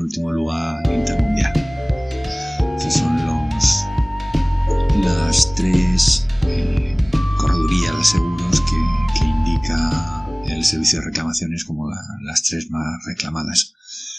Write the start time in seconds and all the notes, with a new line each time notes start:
0.17 D5
0.51 F5
0.84 F1 C4 D4 G4 A4, kick, ride
1.19 kick
1.41 kick, ride
1.55 C2, snare, hi-hat pedal, ride
1.77 A4 D5
1.89 G4 C5, kick
2.11 E4 A4, ride
2.24 D2 F#5, ride
2.58 C4 F4 F#4 A#4 G#5, kick
2.81 ride
2.94 A#1, snare, hi-hat pedal, ride
3.17 snare
3.51 A#5, ride
3.64 G1, kick, ride
3.98 kick
4.20 ride
4.34 F1, snare, hi-hat pedal, ride
4.67 C#4 E4 G#4 A#4
4.89 kick, snare, ride
5.02 F#1 C#4 E4 G#4 A#4, ride
5.39 kick
5.59 ride
5.73 E1, snare, hi-hat pedal, ride
6.08 kick
6.29 ride
6.42 F1 C4 D4 G4 A4, kick, ride
6.77 kick
6.99 kick, ride
7.13 G1 D6, snare, hi-hat pedal, ride
7.47 kick
7.68 snare, ride
7.82 A1 C6, ride
8.17 kick
8.38 ride
8.52 E1 C6, snare, hi-hat pedal, ride
9.08 A5, ride
9.21 F1, kick, ride
9.56 kick
9.77 A5, ride
9.91 G1, snare, hi-hat pedal, ride
10.25 C4 D4 G4 A4
10.47 G5, kick, ride
10.61 A1, ride
10.97 A#1 F5, kick
11.17 ride
11.31 E1
11.88 snare